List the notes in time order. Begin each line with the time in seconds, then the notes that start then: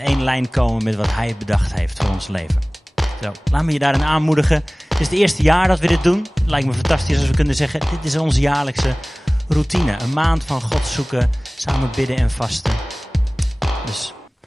0.08 kick, clap, closed hi-hat
0.20 closed hi-hat
0.44 closed hi-hat
0.57 kick, closed hi-hat
0.69 closed hi-hat
0.81 closed hi-hat
0.93 closed hi-hat
1.05 kick, clap, closed hi-hat
1.17 closed hi-hat
1.29 closed hi-hat
1.41 closed hi-hat
1.53 kick, closed hi-hat
1.65 closed hi-hat
1.77 kick, closed hi-hat
1.89 closed hi-hat
2.02 kick, clap, closed hi-hat
2.14 closed hi-hat
2.38 closed hi-hat
2.50 kick, closed hi-hat
2.62 closed hi-hat
2.74 closed hi-hat
2.87 closed hi-hat
2.98 kick, clap, closed hi-hat
3.11 closed hi-hat
3.23 closed hi-hat
3.35 closed hi-hat
3.47 kick, closed hi-hat
3.59 closed hi-hat
3.71 closed hi-hat
3.83 closed hi-hat
3.95 kick, clap, closed hi-hat
4.08 closed hi-hat
4.32 closed hi-hat
4.44 kick, closed hi-hat
4.56 closed hi-hat
4.68 closed hi-hat
4.80 closed hi-hat
4.92 kick, clap, closed hi-hat
5.04 closed hi-hat
5.16 closed hi-hat
5.28 closed hi-hat
5.40 kick, closed hi-hat
5.53 closed hi-hat
5.65 kick, closed hi-hat
5.77 closed hi-hat
5.89 kick, clap, closed hi-hat
6.01 closed hi-hat
6.13 closed hi-hat
6.25 closed hi-hat
6.37 kick, closed hi-hat, high tom
6.50 closed hi-hat, high tom
6.62 closed hi-hat
6.74 closed hi-hat, mid tom
6.86 kick, clap, closed hi-hat, mid tom
6.98 closed hi-hat
7.10 closed hi-hat, mid tom
7.22 closed hi-hat, mid tom
7.34 kick, closed hi-hat
7.46 closed hi-hat
7.58 open hi-hat
7.71 closed hi-hat
7.82 kick, clap, closed hi-hat
7.95 closed hi-hat
8.07 open hi-hat
8.19 closed hi-hat
8.31 kick, closed hi-hat
8.43 closed hi-hat
8.55 open hi-hat
8.67 closed hi-hat
8.79 kick, clap, closed hi-hat
8.91 closed hi-hat
9.04 open hi-hat
9.16 closed hi-hat
9.28 kick, closed hi-hat
9.40 closed hi-hat
9.52 kick, open hi-hat
9.64 closed hi-hat
9.76 kick, clap, closed hi-hat
9.88 closed hi-hat
10.00 open hi-hat
10.12 closed hi-hat
10.24 kick, closed hi-hat
10.36 closed hi-hat
10.48 open hi-hat
10.61 closed hi-hat
10.73 kick, clap, closed hi-hat
10.85 closed hi-hat
10.97 open hi-hat
11.09 closed hi-hat
11.21 kick, closed hi-hat
11.33 closed hi-hat
11.46 open hi-hat
11.58 closed hi-hat
11.70 kick, clap, closed hi-hat
11.82 closed hi-hat
11.94 open hi-hat
12.06 closed hi-hat
12.18 kick, closed hi-hat
12.30 closed hi-hat
12.42 open hi-hat
12.54 closed hi-hat
12.66 kick, clap, closed hi-hat
12.79 closed hi-hat
12.91 open hi-hat
13.03 closed hi-hat
13.15 kick, closed hi-hat
13.27 closed hi-hat
13.39 kick, open hi-hat
13.51 closed hi-hat
13.63 kick, clap, closed hi-hat
13.75 closed hi-hat
13.87 open hi-hat
13.99 closed hi-hat